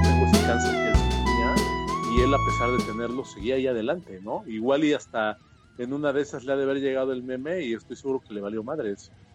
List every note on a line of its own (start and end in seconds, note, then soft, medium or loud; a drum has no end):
0.00 0.67 E2 medium
0.00 2.17 E2 medium
0.00 0.62 F#4 medium
0.00 0.33 G#5 medium
0.00 snare soft
0.33 1.57 E3 medium
0.33 0.77 F#5 medium
0.33 snare loud
0.33 hi-hat pedal medium
0.64 1.25 F#4 medium
0.64 snare soft
0.77 0.96 E5 medium
0.94 1.90 B1 medium
0.94 1.56 B2 medium
0.94 1.25 A5 medium
0.94 kick loud
0.94 snare soft
1.10 snare soft
1.25 2.14 F#4 medium
1.25 1.83 B5 loud
1.25 snare soft
1.56 2.79 E3 medium
1.56 snare loud
1.56 hi-hat pedal medium
1.86 3.23 C#6 loud
1.86 snare soft
2.02 snare soft
2.17 3.13 A1 medium
2.17 3.40 A2 medium
2.17 kick loud
2.17 snare soft
2.48 3.71 C#4 medium
2.48 snare soft
2.78 4.00 E3 medium
2.78 snare loud
2.78 hi-hat pedal medium
3.09 7.09 E4 medium
3.09 snare soft
3.23 3.97 B5 loud
3.23 snare soft
3.40 4.35 E1 medium
3.40 4.63 E2 medium
3.40 kick loud
3.40 snare soft
3.55 snare soft
3.71 4.60 C#4 medium
3.71 snare soft
3.86 snare soft
4.02 4.59 E3 medium
4.02 snare medium
4.02 hi-hat pedal medium
4.32 snare medium
4.47 snare medium